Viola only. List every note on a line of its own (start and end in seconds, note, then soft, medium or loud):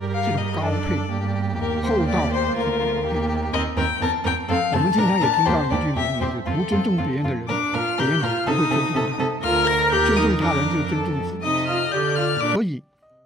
0.00 0.58 G4 medium
0.63 1.08 D4 medium
1.11 3.01 A#3 medium
3.05 3.50 A#3 medium
3.53 3.61 C4 medium
3.78 3.86 C4 medium
4.03 4.11 C4 medium
4.26 4.34 C4 medium
4.51 4.59 C4 medium
4.75 4.83 C4 medium
4.98 5.06 D4 medium
5.24 5.32 D4 medium
5.48 5.56 A#3 medium
5.72 5.80 A#3 medium
5.97 6.05 C4 medium
6.23 6.31 C4 soft
6.47 6.55 C4 medium
6.74 6.82 C4 medium
6.99 7.07 C4 soft
7.25 7.33 C4 soft
7.50 7.76 D4 medium
7.74 8.01 F4 medium
7.99 8.25 G4 medium
8.23 8.49 F4 medium
8.48 9.20 D#4 medium
9.44 9.66 F4 medium
9.68 9.94 A#4 loud
9.93 10.18 G4 medium
10.17 10.43 D#4 medium
10.42 10.92 D4 medium
11.43 11.66 D#4 medium
11.68 11.76 F4 medium
11.93 12.16 G4 medium
12.17 12.25 F4 medium
12.41 12.56 D4 medium